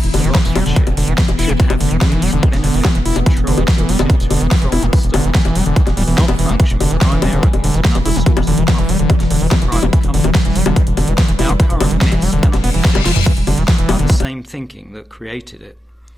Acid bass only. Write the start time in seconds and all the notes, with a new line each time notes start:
0.14 D3
0.24 E3
0.35 B3
0.45 E3
0.56 G3
0.66 D3
0.76 E3
0.97 D3
1.08 E3
1.18 B3
1.28 E3
1.39 E4
1.49 G3
1.60 E3
1.81 D3
1.91 E3
2.01 B3
2.12 E3
2.22 G3
2.33 D3
2.43 E3
2.64 D3
2.74 E3
2.85 B3
2.95 E3
3.06 E4
3.16 G3
3.26 E3
3.47 D3
3.58 E3
3.68 B3
3.78 E3
3.89 G3
3.99 D3
4.10 E3
4.30 D3
4.41 E3
4.51 B3
4.62 E3
4.72 E4
4.83 G3
4.93 E3
5.14 D3
5.24 E3
5.35 B3
5.45 E3
5.55 G3
5.66 D3
5.76 E3
5.97 G3
6.08 E3
6.18 G3
6.28 B3
6.39 E3
6.49 B3
6.60 E3
6.80 D3
6.91 E3
7.01 B3
7.12 E3
7.22 G3
7.33 D3
7.43 E3
7.64 D3
7.74 E3
7.85 B3
7.95 E3
8.05 E4
8.16 G3
8.26 E3
8.47 D3
8.58 E3
8.68 B3
8.78 E3
8.89 G3
8.99 D3
9.10 E3
9.30 D3
9.41 E3
9.51 B3
9.62 E3
9.72 E4
9.83 G3
9.93 E3
10.14 D3
10.24 E3
10.35 B3
10.45 E3
10.56 G3
10.66 D3
10.76 E3
10.97 D3
11.08 E3
11.18 B3
11.28 E3
11.39 E4
11.49 G3
11.60 E3
11.81 D3
11.91 E3
12.01 B3
12.12 E3
12.22 G3
12.33 D3
12.43 E3
12.64 B3
12.74 E3
12.85 F3
12.95 G3
13.05 F4
13.16 E3
13.26 E3
13.47 D3
13.58 E3
13.68 B3
13.78 E3
13.89 G3
13.99 D3
14.10 E3